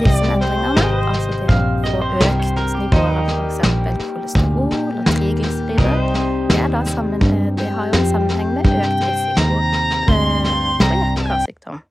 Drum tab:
HH |----p-------p---|----p-------p---|----p-------p---|----p-------p---|
SD |ooo-o-ooo-o-o-o-|o-o-o-o-o-o-o-o-|o-o-o-o-o-o-o-o-|ooo-o-ooo-o-o-o-|
BD |o-------o-------|o-------o-------|o-------o-------|o-------o-------|